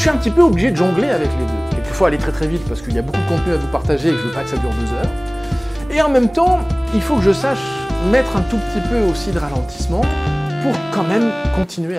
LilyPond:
<<
  \new Staff \with { instrumentName = "Grand piano" } { \time 7/8 \key c \major \tempo 4 = 126 e'4 f'8 e'4 g'8 g'8 | d'4 e'8 d'4 f'8 f'8 | e'4 f'8 e'4 g'8 g'8 | d'4 e'8 d'4 f'8 f'8 |
e'4 f'8 e'4 g'8 g'8 | d'4 e'8 d'4 f'8 f'8 | d'8 f'4 f'8 e'8 f'4 | }
  \new Staff \with { instrumentName = "Tenor saxophone" } { \time 7/8 \key c \major e'4 r8 g'8 f'8 e'4 | d'4. r4. g'8~ | g'4 r8 b'8 a'8 g'4 | f'4. r4. e'8~ |
e'4. g'4 e'4 | f'2~ f'8 r4 | g'4 f'8 e'4 d'4 | }
  \new Staff \with { instrumentName = "Hollow-body jazz guitar" } { \clef bass \time 7/8 \key c \major r2. r8 | r2. r8 | r2. r8 | r2. r8 |
r2. r8 | r2. r8 | <d g c'>2.~ <d g c'>8 | }
  \new Staff \with { instrumentName = "FM bass" } { \clef bass \time 7/8 \key c \major c,4 c4. d,4 | g,,4 g,,2 g,8 | c,4 c4. c,4 | g,,4 g,,2 b,,8 |
c,4 c4. aes,,4 | g,,4 g,,2 c,8 | d,8 d2~ d8 c,8 | }
  \new DrumStaff \with { instrumentName = "Drums" } \drummode { \time 7/8 <hh bd>8 hh8 <hh bd>8 hh8 hh8 hh8 hh8 | <hh bd>8 hh8 hh8 hh8 <hh bd>8 <hh bd>8 hh8 | <hh bd>8 hh8 <hh bd>8 hh8 hh8 hh8 hh8 | <hh bd>8 hh8 <hh bd>8 hh8 hh8 hh8 hh8 |
<hh bd>8 hh8 <hh bd>8 hh8 hh8 hh8 hh8 | <hh bd>8 hh8 hh8 hh8 <hh bd>8 <hh bd>8 hh8 | <hh bd>8 <hh bd>8 hh8 <hh sn>8 hh8 hh8 <hh bd sn>8 | }
>>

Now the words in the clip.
suis un petit peu obligé de jongler avec les deux. Quelquefois aller très très vite parce qu'il y a beaucoup de contenu à vous partager et que je veux pas que ça dure deux heures. Et en même temps, il faut que je sache mettre un tout petit peu aussi de ralentissement pour quand même continuer